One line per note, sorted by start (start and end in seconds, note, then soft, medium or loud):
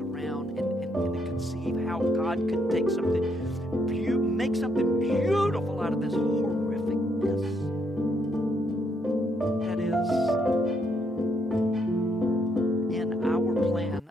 0.00 0.92 G2 soft
0.00 0.59 G3 soft
0.00 0.23 A#3 soft
0.00 0.45 C4 soft
0.00 0.98 F4 soft
0.00 0.59 G4 soft
0.23 0.82 A#3 soft
0.57 0.96 G3 soft
0.57 0.95 C5 medium
0.94 3.01 F2 soft
0.94 2.00 D5 medium
1.30 1.87 C3 soft
1.66 1.97 A3 soft
1.66 1.97 C4 soft
1.66 1.97 F4 soft
2.00 2.32 A3 soft
2.00 2.32 C4 soft
2.00 2.33 F4 soft
2.00 2.52 C5 medium
2.36 2.69 A3 soft
2.53 2.70 A#4 medium
2.70 3.02 A3 soft
2.70 3.02 C4 soft
2.70 3.02 F4 soft
2.70 2.87 A4 medium
2.86 3.04 G4 medium
3.03 5.06 F2 soft
3.03 4.41 A4 medium
3.40 3.94 C3 soft
3.72 4.04 A3 soft
3.72 4.03 C4 soft
3.72 4.04 F4 soft
4.07 4.38 A3 soft
4.07 4.38 C4 soft
4.07 4.38 F4 soft
4.42 4.75 A3 soft
4.75 5.07 A3 soft
4.75 5.07 C4 soft
4.75 5.08 F4 soft
4.75 5.10 A#4 medium
5.10 7.19 G2 medium
5.10 6.14 C5 medium
5.44 6.00 D3 soft
5.81 6.12 A3 soft
5.81 6.12 A#3 soft
5.81 6.12 D4 soft
6.13 6.46 A3 soft
6.13 6.47 A#3 soft
6.13 6.47 D4 soft
6.13 7.22 A#4 medium
6.51 6.85 A3 soft
6.87 7.19 A3 soft
6.87 7.20 A#3 soft
6.87 7.20 D4 soft
7.22 9.37 G2 soft
7.22 9.05 G4 medium
7.60 8.19 D3 soft
7.96 8.29 A3 soft
7.96 8.30 A#3 soft
7.96 8.29 D4 soft
8.32 8.65 A3 soft
8.32 8.65 A#3 soft
8.32 8.66 D4 soft
8.70 9.04 A3 soft
9.04 9.38 A3 soft
9.04 9.38 A#3 soft
9.04 9.38 D4 soft
9.04 9.41 C5 soft
9.40 11.49 A2 soft
9.40 9.94 D5 medium
9.77 10.33 F3 soft
9.93 10.11 F5 medium
10.09 10.43 A3 soft
10.09 10.43 C4 soft
10.09 10.43 F4 soft
10.09 10.28 E5 medium
10.28 10.46 D5 medium
10.45 10.79 A3 soft
10.45 10.79 C4 soft
10.45 10.79 F4 soft
10.45 11.52 C5 medium
10.82 11.16 A3 soft
11.18 11.49 A3 soft
11.18 11.49 C4 soft
11.18 11.49 F4 soft
11.51 13.54 A2 medium
11.51 12.89 A4 medium
11.87 12.42 F3 soft
12.21 12.52 A3 soft
12.21 12.52 C4 soft
12.21 12.53 F4 soft
12.55 12.86 A3 soft
12.55 12.86 C4 soft
12.55 12.87 F4 soft
12.89 13.22 A3 soft
13.22 13.55 A3 soft
13.22 13.55 C4 soft
13.22 13.55 F4 soft
13.22 13.58 A#4 medium
13.56 14.00 G2 medium
13.56 14.00 C5 medium
13.93 14.00 G3 soft